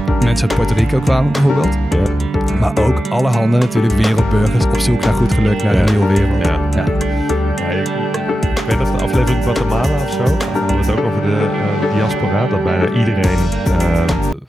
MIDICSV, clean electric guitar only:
0, 0, Header, 1, 2, 480
1, 0, Start_track
1, 0, Key_signature, -2, "minor"
1, 0, Tempo, 566038
1, 1626, Time_signature, 4, 2, 24, 8
1, 12148, End_track
2, 0, Start_track
2, 0, Title_t, "Clean electric guitar"
2, 0, Program_c, 0, 27
2, 0, Note_on_c, 0, 43, 84
2, 0, Note_on_c, 0, 50, 84
2, 0, Note_on_c, 0, 55, 63
2, 185, Note_on_c, 0, 58, 64
2, 426, Note_on_c, 0, 62, 66
2, 662, Note_off_c, 0, 50, 0
2, 666, Note_on_c, 0, 50, 74
2, 896, Note_off_c, 0, 58, 0
2, 906, Note_on_c, 0, 58, 63
2, 1142, Note_off_c, 0, 55, 0
2, 1145, Note_on_c, 0, 55, 61
2, 1376, Note_off_c, 0, 58, 0
2, 1386, Note_on_c, 0, 58, 60
2, 1623, Note_off_c, 0, 50, 0
2, 1626, Note_off_c, 0, 43, 0
2, 1627, Note_on_c, 0, 50, 86
2, 1674, Note_off_c, 0, 58, 0
2, 1864, Note_off_c, 0, 55, 0
2, 1867, Note_on_c, 0, 55, 62
2, 2107, Note_on_c, 0, 57, 61
2, 2344, Note_off_c, 0, 62, 0
2, 2348, Note_on_c, 0, 62, 66
2, 2583, Note_off_c, 0, 55, 0
2, 2587, Note_on_c, 0, 55, 71
2, 2817, Note_off_c, 0, 57, 0
2, 2827, Note_on_c, 0, 57, 61
2, 3064, Note_off_c, 0, 55, 0
2, 3067, Note_on_c, 0, 55, 60
2, 3297, Note_off_c, 0, 57, 0
2, 3307, Note_on_c, 0, 57, 56
2, 3547, Note_on_c, 0, 43, 86
2, 3595, Note_off_c, 0, 57, 0
2, 3787, Note_on_c, 0, 58, 61
2, 4024, Note_off_c, 0, 62, 0
2, 4028, Note_on_c, 0, 62, 71
2, 4264, Note_off_c, 0, 55, 0
2, 4268, Note_on_c, 0, 55, 63
2, 4504, Note_off_c, 0, 62, 0
2, 4508, Note_on_c, 0, 60, 72
2, 4533, Note_off_c, 0, 50, 0
2, 4628, Note_off_c, 0, 60, 0
2, 4628, Note_on_c, 0, 62, 60
2, 4744, Note_off_c, 0, 55, 0
2, 4748, Note_on_c, 0, 55, 61
2, 4977, Note_off_c, 0, 58, 0
2, 4987, Note_on_c, 0, 58, 62
2, 5215, Note_off_c, 0, 62, 0
2, 5226, Note_on_c, 0, 62, 66
2, 5465, Note_on_c, 0, 50, 86
2, 5467, Note_off_c, 0, 43, 0
2, 5515, Note_off_c, 0, 58, 0
2, 5706, Note_on_c, 0, 57, 59
2, 5731, Note_off_c, 0, 55, 0
2, 5941, Note_off_c, 0, 62, 0
2, 5945, Note_on_c, 0, 62, 70
2, 6186, Note_on_c, 0, 55, 64
2, 6421, Note_off_c, 0, 62, 0
2, 6424, Note_on_c, 0, 60, 72
2, 6545, Note_off_c, 0, 60, 0
2, 6545, Note_on_c, 0, 62, 60
2, 6662, Note_off_c, 0, 55, 0
2, 6665, Note_on_c, 0, 55, 61
2, 6895, Note_off_c, 0, 57, 0
2, 6905, Note_on_c, 0, 57, 60
2, 7135, Note_off_c, 0, 62, 0
2, 7145, Note_on_c, 0, 62, 67
2, 7385, Note_on_c, 0, 43, 84
2, 7434, Note_off_c, 0, 57, 0
2, 7626, Note_on_c, 0, 58, 64
2, 7861, Note_off_c, 0, 62, 0
2, 7865, Note_on_c, 0, 62, 71
2, 8102, Note_off_c, 0, 55, 0
2, 8105, Note_on_c, 0, 55, 66
2, 8342, Note_off_c, 0, 62, 0
2, 8346, Note_on_c, 0, 62, 72
2, 8433, Note_off_c, 0, 50, 0
2, 8582, Note_off_c, 0, 55, 0
2, 8585, Note_on_c, 0, 55, 62
2, 8816, Note_off_c, 0, 58, 0
2, 8826, Note_on_c, 0, 58, 62
2, 9063, Note_off_c, 0, 62, 0
2, 9067, Note_on_c, 0, 62, 69
2, 9306, Note_off_c, 0, 43, 0
2, 9306, Note_on_c, 0, 50, 86
2, 9354, Note_off_c, 0, 58, 0
2, 9546, Note_on_c, 0, 57, 61
2, 9571, Note_off_c, 0, 55, 0
2, 9782, Note_off_c, 0, 62, 0
2, 9786, Note_on_c, 0, 62, 71
2, 10026, Note_on_c, 0, 55, 63
2, 10263, Note_off_c, 0, 62, 0
2, 10266, Note_on_c, 0, 62, 74
2, 10503, Note_off_c, 0, 55, 0
2, 10507, Note_on_c, 0, 55, 64
2, 10737, Note_off_c, 0, 57, 0
2, 10747, Note_on_c, 0, 57, 67
2, 10984, Note_off_c, 0, 62, 0
2, 10987, Note_on_c, 0, 62, 67
2, 11227, Note_on_c, 0, 43, 84
2, 11275, Note_off_c, 0, 57, 0
2, 11468, Note_on_c, 0, 58, 59
2, 11703, Note_off_c, 0, 62, 0
2, 11707, Note_on_c, 0, 62, 75
2, 11937, Note_off_c, 0, 58, 0
2, 11947, Note_on_c, 0, 58, 62
2, 12148, Note_off_c, 0, 43, 0
2, 12148, Note_off_c, 0, 50, 0
2, 12148, Note_off_c, 0, 55, 0
2, 12148, Note_off_c, 0, 58, 0
2, 12148, Note_off_c, 0, 62, 0
2, 12148, End_track
0, 0, End_of_file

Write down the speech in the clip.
mensen uit Puerto Rico kwamen bijvoorbeeld. Ja. Maar ook alle handen natuurlijk wereldburgers op zoek naar goed geluk, naar de nieuwe wereld. Ja. Ja. Ja, ik, ik, weet nog de aflevering Guatemala of zo. Hadden we het ook over de uh, diaspora. Dat bijna iedereen, um,